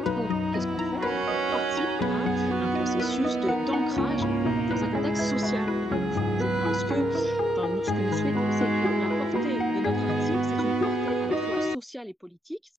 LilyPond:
<<
  \new Staff \with { instrumentName = "Synth pluck" } { \time 4/4 \key gis \minor \tempo 4 = 61 b'16 dis''16 dis''16 ais''16 b'16 dis''16 dis''16 ais''16 b'16 fis''16 r16 dis''16 b'16 dis''16 fis''16 fis''16 | cis'16 e'16 e'16 b'16 cis'16 e'16 e'16 b'16 cis'16 gis'16 r16 e'16 cis'16 e'16 gis'16 gis'16 | gis'16 b'16 b'16 fis''16 gis'16 b'16 b'16 fis''16 gis'16 dis''16 r16 b'16 gis'16 b'16 dis''16 dis''16 | }
  \new Staff \with { instrumentName = "Viola" } { \time 4/4 \key gis \minor dis'8 e'8 fis'4 gis'8 fis'8 e'8 dis'8 | cis'8 dis'8 e'8 fis'8 gis'8 b'8 ais'4 | gis'8 fis'8 e'8 dis'8 gis'8 fis'8 gis'8 fis'8 | }
  \new Staff \with { instrumentName = "Felt piano" } { \time 4/4 \key gis \minor b,,16 fis,16 b16 dis'16 ais'16 b'16 ais'16 dis'16 b,,16 fis,16 b16 dis'16 ais'16 b'16 ais'16 dis'16 | cis,16 gis,16 b,16 e'16 gis'16 b'16 gis'16 e'16 cis,16 gis,16 b16 e'16 gis'16 b'16 gis'16 e'16 | gis,16 dis16 b16 dis'16 fis'16 b'16 fis'16 dis'16 gis,16 dis16 b16 dis'16 fis'16 b'16 fis'16 dis'16 | }
  \new Staff \with { instrumentName = "Cello" } { \time 4/4 \key gis \minor r4 cis'4 b2 | ais4 gis4 fis4. r8 | gis4. ais8 b4. dis'8 | }
>>